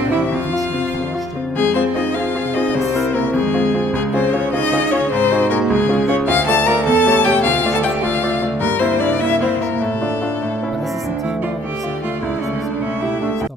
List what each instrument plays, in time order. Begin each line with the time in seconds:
Already playing: grand piano C2 C4, cello C4, violin C5
0.11 cello E4, grand piano E4 G4, violin E5
0.32 grand piano F2, cello F4, violin F5
0.53 grand piano F4
0.73 grand piano C4
0.94 grand piano F2
1.15 grand piano F4
1.36 grand piano C4
1.56 grand piano F2, cello G#3, violin G#4
1.75 grand piano C4 F4 G#4, cello C4, violin C5
1.95 grand piano C4 F4 G#4, cello D#4, violin D#5
2.14 grand piano C4 F4 G#4, cello F4, violin F5
2.35 grand piano C4 F4 G#4
2.54 grand piano C4 F4 G#4, cello D#4, violin D#5
2.74 grand piano C2, cello C4, violin C5
2.95 grand piano C4 E4 A#4
3.14 cello A#3, grand piano C4 E4 A#4, violin A#4
3.34 grand piano F2, cello G#3, violin G#4
3.54 grand piano C4 F4 G#4
3.74 grand piano C4 F4 G#4
3.93 grand piano C#2, cello G#3, violin G#4
4.13 cello C4, grand piano C#4 F4 G#4, violin C5
4.33 grand piano C#4 F4 G#4, cello C#4, violin C#5
4.52 grand piano C#4 F4 G#4, cello D#4, violin D#5
4.73 grand piano C#4 F4 G#4
4.91 cello C#4, grand piano C#4 F4 G#4, violin C#5
5.10 grand piano G#2, cello C4, violin C5
5.31 grand piano D#4 F#4 G#4
5.49 cello A#3, grand piano D#4 F#4 G#4, violin A#4
5.69 grand piano C#2, cello G#3, violin G#4
5.89 grand piano C#4 F4 G#4
6.07 cello C#4, grand piano C#4 F4 G#4, violin C#5
6.27 grand piano D2, cello F4, violin F5
6.47 grand piano A3 F4 D5, cello A4, violin A5
6.66 grand piano A3 F4 D5, cello A#4, violin A#5
6.85 grand piano E2, cello A4, violin A5
7.06 grand piano A3 G4 C#5
7.24 grand piano A3 G4 C#5, cello G4, violin G5
7.43 grand piano D2, cello F4, violin F5
7.65 grand piano A3 F4 D5
7.73 cello A4, violin A5
7.82 grand piano A3 F4 D5, cello G4, violin G5
8.02 grand piano A3 F4 D5, cello F4, violin F5
8.23 grand piano A3 F4 D5
8.42 grand piano A3 F4 D5
8.59 grand piano G2, cello A#3, violin A#4
8.79 grand piano A#3 E4 E5, cello C4, violin C5
8.98 grand piano A#3 E4 E5, cello D4, violin D5
9.19 grand piano A#3 E4 E5, cello E4, violin E5
9.39 grand piano A#3 E4 E5, cello C4, violin C5
9.60 cello A#3, grand piano A#3 E4 E5, violin A#4
9.79 grand piano A2, cello A3, violin A4
10.01 grand piano D4 F4 D5
10.22 grand piano D4 F4 D5
10.42 grand piano A2
10.63 grand piano C#4 E4 E5
10.82 cello C4, grand piano C#4 E4 E5
11.03 grand piano D2, cello D4
11.23 grand piano A3, cello E4
11.42 cello F4, grand piano D5
11.62 grand piano A3, cello G4, violin D5
11.83 grand piano F4
12.03 grand piano A3, cello F4
12.22 grand piano C#2, cello E4
12.41 grand piano A3, cello C#4
12.62 cello D4, grand piano A4
12.82 grand piano A3, cello C#4, violin E5
13.01 cello E4, grand piano G4
13.20 grand piano A3, cello D4
13.41 grand piano D2, cello E4, violin G5